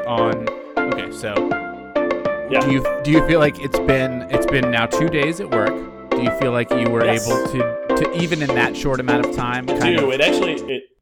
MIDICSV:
0, 0, Header, 1, 5, 480
1, 0, Start_track
1, 0, Tempo, 594059
1, 862, Time_signature, 4, 2, 24, 8
1, 8640, End_track
2, 0, Start_track
2, 0, Title_t, "Steel pan"
2, 0, Program_c, 0, 114
2, 143, Note_on_c, 0, 72, 69
2, 229, Note_off_c, 0, 72, 0
2, 623, Note_on_c, 0, 77, 75
2, 709, Note_off_c, 0, 77, 0
2, 1222, Note_on_c, 0, 77, 75
2, 1309, Note_off_c, 0, 77, 0
2, 1583, Note_on_c, 0, 74, 81
2, 1669, Note_off_c, 0, 74, 0
2, 1822, Note_on_c, 0, 74, 83
2, 1908, Note_off_c, 0, 74, 0
2, 2061, Note_on_c, 0, 72, 78
2, 2148, Note_off_c, 0, 72, 0
2, 2302, Note_on_c, 0, 74, 78
2, 2389, Note_off_c, 0, 74, 0
2, 2542, Note_on_c, 0, 72, 81
2, 2628, Note_off_c, 0, 72, 0
2, 3141, Note_on_c, 0, 76, 80
2, 3228, Note_off_c, 0, 76, 0
2, 3502, Note_on_c, 0, 74, 77
2, 3588, Note_off_c, 0, 74, 0
2, 3742, Note_on_c, 0, 74, 83
2, 3829, Note_off_c, 0, 74, 0
2, 3981, Note_on_c, 0, 72, 68
2, 4068, Note_off_c, 0, 72, 0
2, 4462, Note_on_c, 0, 76, 73
2, 4548, Note_off_c, 0, 76, 0
2, 5061, Note_on_c, 0, 76, 79
2, 5148, Note_off_c, 0, 76, 0
2, 5422, Note_on_c, 0, 74, 83
2, 5508, Note_off_c, 0, 74, 0
2, 5662, Note_on_c, 0, 74, 84
2, 5748, Note_off_c, 0, 74, 0
2, 5900, Note_on_c, 0, 72, 78
2, 5987, Note_off_c, 0, 72, 0
2, 6140, Note_on_c, 0, 74, 78
2, 6227, Note_off_c, 0, 74, 0
2, 6379, Note_on_c, 0, 72, 78
2, 6467, Note_off_c, 0, 72, 0
2, 8640, End_track
3, 0, Start_track
3, 0, Title_t, "Synth pluck"
3, 0, Program_c, 1, 84
3, 139, Note_on_c, 1, 60, 77
3, 140, Note_on_c, 1, 62, 70
3, 142, Note_on_c, 1, 65, 71
3, 144, Note_on_c, 1, 69, 83
3, 236, Note_off_c, 1, 60, 0
3, 237, Note_off_c, 1, 62, 0
3, 238, Note_off_c, 1, 65, 0
3, 239, Note_off_c, 1, 69, 0
3, 618, Note_on_c, 1, 60, 80
3, 620, Note_on_c, 1, 62, 71
3, 622, Note_on_c, 1, 65, 68
3, 623, Note_on_c, 1, 69, 81
3, 716, Note_off_c, 1, 60, 0
3, 717, Note_off_c, 1, 62, 0
3, 718, Note_off_c, 1, 65, 0
3, 719, Note_off_c, 1, 69, 0
3, 1099, Note_on_c, 1, 60, 77
3, 1100, Note_on_c, 1, 62, 68
3, 1102, Note_on_c, 1, 65, 71
3, 1103, Note_on_c, 1, 69, 84
3, 1196, Note_off_c, 1, 60, 0
3, 1197, Note_off_c, 1, 62, 0
3, 1198, Note_off_c, 1, 65, 0
3, 1199, Note_off_c, 1, 69, 0
3, 1579, Note_on_c, 1, 60, 76
3, 1580, Note_on_c, 1, 62, 69
3, 1581, Note_on_c, 1, 65, 72
3, 1583, Note_on_c, 1, 69, 84
3, 1676, Note_off_c, 1, 60, 0
3, 1677, Note_off_c, 1, 62, 0
3, 1678, Note_off_c, 1, 65, 0
3, 1679, Note_off_c, 1, 69, 0
3, 2059, Note_on_c, 1, 60, 74
3, 2061, Note_on_c, 1, 62, 71
3, 2063, Note_on_c, 1, 65, 68
3, 2064, Note_on_c, 1, 69, 85
3, 2157, Note_off_c, 1, 60, 0
3, 2157, Note_off_c, 1, 62, 0
3, 2158, Note_off_c, 1, 65, 0
3, 2159, Note_off_c, 1, 69, 0
3, 2539, Note_on_c, 1, 60, 73
3, 2541, Note_on_c, 1, 62, 68
3, 2542, Note_on_c, 1, 65, 69
3, 2544, Note_on_c, 1, 69, 84
3, 2637, Note_off_c, 1, 60, 0
3, 2637, Note_off_c, 1, 62, 0
3, 2638, Note_off_c, 1, 65, 0
3, 2639, Note_off_c, 1, 69, 0
3, 3019, Note_on_c, 1, 60, 78
3, 3020, Note_on_c, 1, 64, 71
3, 3022, Note_on_c, 1, 65, 70
3, 3024, Note_on_c, 1, 69, 85
3, 3117, Note_off_c, 1, 60, 0
3, 3117, Note_off_c, 1, 64, 0
3, 3118, Note_off_c, 1, 65, 0
3, 3119, Note_off_c, 1, 69, 0
3, 3498, Note_on_c, 1, 60, 78
3, 3500, Note_on_c, 1, 64, 71
3, 3502, Note_on_c, 1, 65, 74
3, 3503, Note_on_c, 1, 69, 82
3, 3596, Note_off_c, 1, 60, 0
3, 3597, Note_off_c, 1, 64, 0
3, 3598, Note_off_c, 1, 65, 0
3, 3599, Note_off_c, 1, 69, 0
3, 3979, Note_on_c, 1, 60, 77
3, 3980, Note_on_c, 1, 64, 68
3, 3982, Note_on_c, 1, 65, 71
3, 3983, Note_on_c, 1, 69, 86
3, 4076, Note_off_c, 1, 60, 0
3, 4077, Note_off_c, 1, 64, 0
3, 4078, Note_off_c, 1, 65, 0
3, 4079, Note_off_c, 1, 69, 0
3, 4459, Note_on_c, 1, 60, 80
3, 4460, Note_on_c, 1, 64, 68
3, 4463, Note_on_c, 1, 65, 72
3, 4464, Note_on_c, 1, 69, 82
3, 4557, Note_off_c, 1, 60, 0
3, 4557, Note_off_c, 1, 64, 0
3, 4558, Note_off_c, 1, 65, 0
3, 4559, Note_off_c, 1, 69, 0
3, 4939, Note_on_c, 1, 60, 80
3, 4941, Note_on_c, 1, 64, 70
3, 4943, Note_on_c, 1, 67, 69
3, 4945, Note_on_c, 1, 70, 85
3, 5037, Note_off_c, 1, 60, 0
3, 5038, Note_off_c, 1, 64, 0
3, 5038, Note_off_c, 1, 67, 0
3, 5039, Note_off_c, 1, 70, 0
3, 5419, Note_on_c, 1, 60, 80
3, 5421, Note_on_c, 1, 64, 70
3, 5422, Note_on_c, 1, 67, 74
3, 5424, Note_on_c, 1, 70, 85
3, 5517, Note_off_c, 1, 60, 0
3, 5517, Note_off_c, 1, 64, 0
3, 5518, Note_off_c, 1, 67, 0
3, 5519, Note_off_c, 1, 70, 0
3, 5898, Note_on_c, 1, 60, 75
3, 5900, Note_on_c, 1, 64, 72
3, 5901, Note_on_c, 1, 67, 67
3, 5903, Note_on_c, 1, 70, 80
3, 5996, Note_off_c, 1, 60, 0
3, 5997, Note_off_c, 1, 64, 0
3, 5998, Note_off_c, 1, 67, 0
3, 5999, Note_off_c, 1, 70, 0
3, 6378, Note_on_c, 1, 60, 78
3, 6380, Note_on_c, 1, 64, 68
3, 6382, Note_on_c, 1, 67, 69
3, 6384, Note_on_c, 1, 70, 83
3, 6476, Note_off_c, 1, 60, 0
3, 6477, Note_off_c, 1, 64, 0
3, 6478, Note_off_c, 1, 67, 0
3, 6479, Note_off_c, 1, 70, 0
3, 6858, Note_on_c, 1, 60, 88
3, 6860, Note_on_c, 1, 62, 88
3, 6861, Note_on_c, 1, 65, 81
3, 6863, Note_on_c, 1, 69, 99
3, 6956, Note_off_c, 1, 60, 0
3, 6957, Note_off_c, 1, 62, 0
3, 6958, Note_off_c, 1, 65, 0
3, 6959, Note_off_c, 1, 69, 0
3, 7338, Note_on_c, 1, 60, 94
3, 7340, Note_on_c, 1, 62, 82
3, 7341, Note_on_c, 1, 65, 87
3, 7343, Note_on_c, 1, 69, 103
3, 7436, Note_off_c, 1, 60, 0
3, 7437, Note_off_c, 1, 62, 0
3, 7438, Note_off_c, 1, 65, 0
3, 7439, Note_off_c, 1, 69, 0
3, 7819, Note_on_c, 1, 60, 91
3, 7821, Note_on_c, 1, 62, 84
3, 7822, Note_on_c, 1, 65, 81
3, 7824, Note_on_c, 1, 69, 101
3, 7916, Note_off_c, 1, 60, 0
3, 7917, Note_off_c, 1, 62, 0
3, 7918, Note_off_c, 1, 65, 0
3, 7919, Note_off_c, 1, 69, 0
3, 8299, Note_on_c, 1, 60, 95
3, 8300, Note_on_c, 1, 62, 87
3, 8302, Note_on_c, 1, 65, 84
3, 8304, Note_on_c, 1, 69, 99
3, 8397, Note_off_c, 1, 60, 0
3, 8397, Note_off_c, 1, 62, 0
3, 8398, Note_off_c, 1, 65, 0
3, 8399, Note_off_c, 1, 69, 0
3, 8640, End_track
4, 0, Start_track
4, 0, Title_t, "Sub bass"
4, 0, Program_c, 2, 38
4, 0, Note_on_c, 2, 36, 96
4, 214, Note_off_c, 2, 36, 0
4, 263, Note_on_c, 2, 38, 85
4, 367, Note_off_c, 2, 38, 0
4, 621, Note_on_c, 2, 36, 97
4, 830, Note_off_c, 2, 36, 0
4, 861, Note_on_c, 2, 38, 109
4, 1070, Note_off_c, 2, 38, 0
4, 1221, Note_on_c, 2, 36, 91
4, 1534, Note_off_c, 2, 36, 0
4, 1581, Note_on_c, 2, 36, 89
4, 1790, Note_off_c, 2, 36, 0
4, 1820, Note_on_c, 2, 38, 105
4, 2133, Note_off_c, 2, 38, 0
4, 2182, Note_on_c, 2, 36, 87
4, 2390, Note_off_c, 2, 36, 0
4, 2541, Note_on_c, 2, 38, 91
4, 2645, Note_off_c, 2, 38, 0
4, 2782, Note_on_c, 2, 41, 108
4, 3094, Note_off_c, 2, 41, 0
4, 3142, Note_on_c, 2, 41, 94
4, 3454, Note_off_c, 2, 41, 0
4, 3501, Note_on_c, 2, 36, 88
4, 3710, Note_off_c, 2, 36, 0
4, 3740, Note_on_c, 2, 40, 100
4, 4053, Note_off_c, 2, 40, 0
4, 4103, Note_on_c, 2, 41, 86
4, 4206, Note_off_c, 2, 41, 0
4, 4461, Note_on_c, 2, 34, 96
4, 4670, Note_off_c, 2, 34, 0
4, 4701, Note_on_c, 2, 36, 106
4, 4910, Note_off_c, 2, 36, 0
4, 5062, Note_on_c, 2, 34, 94
4, 5374, Note_off_c, 2, 34, 0
4, 5422, Note_on_c, 2, 34, 85
4, 5630, Note_off_c, 2, 34, 0
4, 5661, Note_on_c, 2, 36, 99
4, 5974, Note_off_c, 2, 36, 0
4, 6022, Note_on_c, 2, 34, 84
4, 6230, Note_off_c, 2, 34, 0
4, 6381, Note_on_c, 2, 36, 84
4, 6485, Note_off_c, 2, 36, 0
4, 6622, Note_on_c, 2, 38, 107
4, 6934, Note_off_c, 2, 38, 0
4, 6982, Note_on_c, 2, 38, 102
4, 7294, Note_off_c, 2, 38, 0
4, 7341, Note_on_c, 2, 33, 98
4, 7550, Note_off_c, 2, 33, 0
4, 7581, Note_on_c, 2, 36, 94
4, 7894, Note_off_c, 2, 36, 0
4, 7943, Note_on_c, 2, 38, 84
4, 8047, Note_off_c, 2, 38, 0
4, 8302, Note_on_c, 2, 36, 97
4, 8510, Note_off_c, 2, 36, 0
4, 8543, Note_on_c, 2, 38, 103
4, 8640, Note_off_c, 2, 38, 0
4, 8640, End_track
5, 0, Start_track
5, 0, Title_t, "Drums"
5, 263, Note_on_c, 9, 36, 95
5, 343, Note_off_c, 9, 36, 0
5, 382, Note_on_c, 9, 37, 93
5, 463, Note_off_c, 9, 37, 0
5, 741, Note_on_c, 9, 37, 93
5, 822, Note_off_c, 9, 37, 0
5, 1102, Note_on_c, 9, 37, 95
5, 1182, Note_off_c, 9, 37, 0
5, 1222, Note_on_c, 9, 36, 95
5, 1302, Note_off_c, 9, 36, 0
5, 1702, Note_on_c, 9, 37, 88
5, 1783, Note_off_c, 9, 37, 0
5, 1820, Note_on_c, 9, 36, 96
5, 1901, Note_off_c, 9, 36, 0
5, 2182, Note_on_c, 9, 36, 97
5, 2263, Note_off_c, 9, 36, 0
5, 2781, Note_on_c, 9, 36, 110
5, 2862, Note_off_c, 9, 36, 0
5, 3022, Note_on_c, 9, 37, 95
5, 3103, Note_off_c, 9, 37, 0
5, 3142, Note_on_c, 9, 36, 98
5, 3223, Note_off_c, 9, 36, 0
5, 3622, Note_on_c, 9, 37, 87
5, 3703, Note_off_c, 9, 37, 0
5, 3741, Note_on_c, 9, 36, 102
5, 3821, Note_off_c, 9, 36, 0
5, 4102, Note_on_c, 9, 36, 94
5, 4183, Note_off_c, 9, 36, 0
5, 4222, Note_on_c, 9, 37, 89
5, 4302, Note_off_c, 9, 37, 0
5, 4582, Note_on_c, 9, 37, 89
5, 4662, Note_off_c, 9, 37, 0
5, 4942, Note_on_c, 9, 37, 91
5, 5023, Note_off_c, 9, 37, 0
5, 5062, Note_on_c, 9, 36, 97
5, 5143, Note_off_c, 9, 36, 0
5, 5184, Note_on_c, 9, 37, 87
5, 5265, Note_off_c, 9, 37, 0
5, 5543, Note_on_c, 9, 37, 86
5, 5623, Note_off_c, 9, 37, 0
5, 5661, Note_on_c, 9, 36, 94
5, 5741, Note_off_c, 9, 36, 0
5, 6022, Note_on_c, 9, 36, 94
5, 6103, Note_off_c, 9, 36, 0
5, 6501, Note_on_c, 9, 37, 90
5, 6582, Note_off_c, 9, 37, 0
5, 6621, Note_on_c, 9, 36, 113
5, 6621, Note_on_c, 9, 49, 92
5, 6621, Note_on_c, 9, 82, 66
5, 6702, Note_off_c, 9, 36, 0
5, 6702, Note_off_c, 9, 49, 0
5, 6702, Note_off_c, 9, 82, 0
5, 6744, Note_on_c, 9, 82, 52
5, 6824, Note_off_c, 9, 82, 0
5, 6862, Note_on_c, 9, 37, 94
5, 6862, Note_on_c, 9, 82, 55
5, 6943, Note_off_c, 9, 37, 0
5, 6943, Note_off_c, 9, 82, 0
5, 6981, Note_on_c, 9, 82, 71
5, 6982, Note_on_c, 9, 36, 99
5, 7062, Note_off_c, 9, 82, 0
5, 7063, Note_off_c, 9, 36, 0
5, 7102, Note_on_c, 9, 82, 73
5, 7183, Note_off_c, 9, 82, 0
5, 7223, Note_on_c, 9, 82, 58
5, 7304, Note_off_c, 9, 82, 0
5, 7342, Note_on_c, 9, 82, 54
5, 7423, Note_off_c, 9, 82, 0
5, 7461, Note_on_c, 9, 82, 79
5, 7462, Note_on_c, 9, 37, 89
5, 7542, Note_off_c, 9, 82, 0
5, 7543, Note_off_c, 9, 37, 0
5, 7580, Note_on_c, 9, 36, 100
5, 7582, Note_on_c, 9, 82, 74
5, 7661, Note_off_c, 9, 36, 0
5, 7663, Note_off_c, 9, 82, 0
5, 7704, Note_on_c, 9, 82, 56
5, 7785, Note_off_c, 9, 82, 0
5, 7824, Note_on_c, 9, 82, 50
5, 7905, Note_off_c, 9, 82, 0
5, 7943, Note_on_c, 9, 36, 100
5, 7943, Note_on_c, 9, 82, 70
5, 8023, Note_off_c, 9, 36, 0
5, 8023, Note_off_c, 9, 82, 0
5, 8062, Note_on_c, 9, 37, 93
5, 8063, Note_on_c, 9, 82, 74
5, 8143, Note_off_c, 9, 37, 0
5, 8144, Note_off_c, 9, 82, 0
5, 8181, Note_on_c, 9, 82, 56
5, 8262, Note_off_c, 9, 82, 0
5, 8302, Note_on_c, 9, 82, 54
5, 8382, Note_off_c, 9, 82, 0
5, 8423, Note_on_c, 9, 37, 88
5, 8424, Note_on_c, 9, 82, 74
5, 8503, Note_off_c, 9, 37, 0
5, 8505, Note_off_c, 9, 82, 0
5, 8543, Note_on_c, 9, 82, 68
5, 8623, Note_off_c, 9, 82, 0
5, 8640, End_track
0, 0, End_of_file